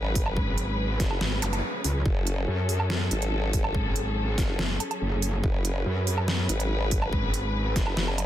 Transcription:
Already playing: G#1 F#3 C#4 G#4 B4
0.15 kick, open hi-hat
0.26 low woodblock
0.37 G#1, kick
0.58 closed hi-hat
1.00 F#1, kick, snare, open hi-hat
1.11 low woodblock
1.21 G#1, snare
1.42 F#1, closed hi-hat, zap, low woodblock
1.53 closed hi-hat, low woodblock
1.84 C#2, open hi-hat
2.06 F#1 A4, kick
2.27 closed hi-hat
2.48 F#2
2.69 open hi-hat
2.80 low woodblock
2.90 snare
3.11 G#1, closed hi-hat
3.22 closed hi-hat
3.53 kick, open hi-hat
3.64 low woodblock
3.75 G#1, kick
3.96 closed hi-hat
4.38 F#1, kick, snare, open hi-hat
4.59 F#1, snare
4.80 closed hi-hat, low woodblock
4.91 closed hi-hat, low woodblock
5.01 F#1
5.22 open hi-hat
5.43 F#1 B4, kick
5.65 closed hi-hat
5.86 F#2
6.07 open hi-hat
6.18 low woodblock
6.28 snare
6.49 G#1, closed hi-hat
6.60 closed hi-hat
6.91 kick, open hi-hat
7.02 low woodblock
7.13 G#1, kick
7.34 closed hi-hat
7.76 F#1, kick, snare, open hi-hat
7.87 low woodblock
7.97 F#1, snare
8.08 low woodblock
8.18 closed hi-hat, low woodblock

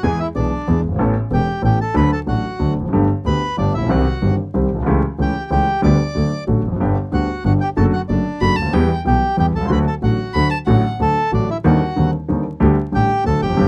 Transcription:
0.03 E2 E3 G#3 B3 G#4 G#5
0.20 E4 E5
0.35 B1 B2 E3 G#3 B3 D4 G#4 D5
0.67 E2 E3 G#3 B3 G#4
0.84 G1
0.88 F#1 G1
0.95 G#1 A1 A2 E3 B3 C#4 A4
1.00 A1
1.30 E1 E2 E3 B3 C#4 G4 A4 G5
1.62 A1 A2 E3 B3 C#4 G4 A4 G5
1.81 A4 A5
1.94 D2 D3 F#3 A3 D4 A4 B4 B5
2.13 A4 A5
2.26 A1 A2 F#3 A3 D4 F#4 A4 F#5
2.59 D2 D3 F#3 A3 D4 A4
2.77 F1 E2
2.85 F2 F#2
2.93 G1 G2 D3 A3 B3 G4
3.25 D2 D3 A3 B3 G4 B4 B5
3.57 G1 G2 D3 A3 B3 D4 G4 D5
3.74 A#1 E4 E5
3.78 A1
3.83 A#1 B1
3.89 C2 C3 D#3 G3 C4 F#4 G4 F#5
4.22 G1 G2 D#3 G3 C4 G4
4.54 C2 C3 D#3 G3 C4 G4
4.71 A#1 B1
4.78 B1
4.83 C2 C#2 C#3 E3 A3
4.87 C#2 C#4 G4
5.18 C#2 C#3 E3 A3 C#4 G4 G5
5.50 C#2 C#3 E3 A3 C#4 G4 G5
5.82 D2 D3 G3 B3 G4 D5 D6
6.15 D2 D3 F#3 A3 F#4
6.47 A1 A2 D3 F#3 A3 F#4
6.65 F1 E2
6.72 F2
6.76 F#2
6.80 G1 G2 D3 G3 B3 G4
7.12 D2 D3 G3 B3 F#4 G4 F#5
7.44 G1 G2 D3 G3 B3 F#4 G4 F#5
7.61 G4 G5
7.77 F#1 F#2 D3 F#3 A3 F#4 A4 A5
7.93 F#4 F#5
8.08 F#1 F#2 D3 F#3 A3 D4 F#4 D5
8.41 F#1 F#2 D3 F#3 A3 F#4 B5
8.56 D2 A5
8.62 C#2 D2
8.70 D#2 E3 G5
8.74 E2 G3 B3 G4
9.05 B1 B2 E3 G3 B3 G4 G5
9.37 E2 E3 G3 B3 G4 G5
9.55 B1 C2 A4 A5
9.61 C2
9.65 C#2 C6
9.69 D2 D3 F#3 A3 F#4 B4 B5
9.87 A4 A5
10.02 A1 A2 D3 F#3 A3 F#4 F#5
10.34 D2 D3 F#3 A3 F#4 B5
10.51 A5
10.67 A1 A2 D3 F#3 A3 F#4 F#5
11.00 D2 D3 F#3 A3 F#4 A4 A5
11.31 A1 A2 D3 F#3 A3 D4 F#4 D5
11.50 E4 E5
11.64 D#2 D3 D#3 G3 C4 D#4 F#4 F#5
11.96 D#2 D3 D#3 G3 C4 D#4
12.28 D#2 D3 D#3 G3 C4 D#4
12.60 D2 D3 G3 A3 G4
12.92 A1 A2 D3 G3 A3 G4 G5
13.24 D2 D3 F#3 A3 F#4 A4 A5
13.42 F1 E2 G4 G5
13.49 F2 F#2
13.56 G1 G2 D3 G3 B3 G4

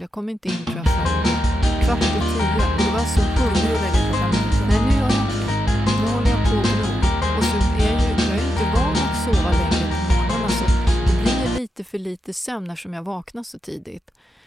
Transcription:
0.47 snare
0.67 mid tom
0.84 D#2 D#3 G3 A#3 D#4 G4 A#4, kick, closed hi-hat
1.05 D#2 D#3 G3 A#3 D#4 G#4 C5, closed hi-hat
1.24 D#2 G4 A#4, snare, closed hi-hat
1.33 A#3 D#4
1.37 G3
1.44 D#2, kick, closed hi-hat
1.62 D#2 D#3 G3 A#3 D#4 G4, kick, closed hi-hat
1.82 D#2, kick, closed hi-hat
1.91 G3 A#3 D#4
2.01 D#2 D#4 G4, snare, closed hi-hat
2.10 G3 A#3 D#4
2.20 D#2 D4 F4, open hi-hat
2.39 D#2 D#3 G3 A#3 D#4 G4 A#4, closed hi-hat
2.58 D#2 D#3 G3 A#3 D#4 G#4 C5, kick, closed hi-hat
2.78 D#2 G4 A#4, snare, closed hi-hat
2.86 G3 A#3 D#4
2.97 D#2, closed hi-hat
3.15 D#2 D#3 G3 A#3 D#4 G4, kick, closed hi-hat
3.36 D#2 G4 A#4, kick, closed hi-hat
3.45 G3 A#3 D#4
3.54 D#2 D#4 G4, snare, closed hi-hat
3.64 G3 A#3 D#4
3.74 D#2 G4 A#4, open hi-hat
3.93 G#1 D#3 G#3 C4 D#4 G#4, kick, closed hi-hat
3.98 D#4
4.13 G#1 D#3 G#3 C4 D#4 G#4 C5, closed hi-hat
4.32 G#1 D#4 A#4, snare, closed hi-hat
4.42 G#3 C4 D#4
4.51 G#1, kick, closed hi-hat
4.71 G#1 G#2 D#3 G#3 C4 D#4 G#4, kick, closed hi-hat
4.90 G#1, kick, closed hi-hat
4.99 G#3 C4 D#4
5.09 G#1 D#4 G4, snare, closed hi-hat
5.18 G#3 C4 D#4
5.28 G#1 D4 F4, open hi-hat
5.47 G#1 D#3 G#3 C4 D#4 A#4, closed hi-hat
5.67 G#1 D#3 G#3 C4 D#4 F4 G#4, kick, closed hi-hat
5.86 G#1 G#4 C5, snare, closed hi-hat
5.96 G#3 C4 D#4
6.06 G#1, closed hi-hat
6.25 G#1 G#2 D#3 G#3 C4 D#4 A#4, kick, closed hi-hat
6.44 G#1 F4 G#4, kick, closed hi-hat
6.53 C4 D#4
6.57 G#3
6.64 G#1 G#4 C5, snare, closed hi-hat
6.72 G#3 C4 D#4
6.83 G#1 F4 G#4, closed hi-hat
7.01 D#2 D#3 G3 A#3 D#4 G4 A#4, kick, closed hi-hat
7.21 D#2 D#3 G3 A#3 D#4 G#4 C5, closed hi-hat
7.41 D#2 G4 A#4, snare, closed hi-hat
7.50 G3 A#3 D#4
7.60 D#2, kick, closed hi-hat
7.79 D#2 D#3 G3 A#3 D#4 G4, kick, closed hi-hat
7.98 D#2, kick, closed hi-hat
8.09 G3 A#3 D#4
8.17 D#2 D#4 G4, snare, closed hi-hat
8.29 G3 A#3 D#4
8.37 D#2 D4 F4, open hi-hat
8.55 D#2 D#3 G3 A#3 G4 A#4, closed hi-hat
8.60 D#4
8.75 D#2 D#3 G3 A#3 G#4 C5, kick, closed hi-hat
8.79 D#4
8.94 D#2 G4 A#4, snare, closed hi-hat
9.05 G3 A#3 D#4
9.13 D#2, closed hi-hat
9.33 D#2 D#3 G3 A#3 D#4 G4, kick, closed hi-hat
9.52 D#2 G4 A#4, kick, closed hi-hat
9.62 G3 A#3 D#4
9.71 D#2 D#4 G4, snare, closed hi-hat
9.82 G3 A#3 D#4
9.91 D#2 G4 A#4, open hi-hat
10.10 A#1 D#3 F3 A#3 D#4 F4 A#4, kick, closed hi-hat
10.29 A#1 D#3 F3 A#3 G#4 C5, closed hi-hat
10.33 D#4
10.48 A#1 F4 A#4, snare, closed hi-hat
10.59 F3 A#3 D#4
10.68 A#1, kick, closed hi-hat
10.87 A#1 A#2 D#3 F3 A#3 D#4 F4 G#4, kick, closed hi-hat
11.06 A#1, kick, closed hi-hat
11.17 F3 A#3 D#4
11.25 A#1 D#4 G4, snare, closed hi-hat
11.36 F3 A#3 D#4
11.45 A#1 D4 F4, open hi-hat

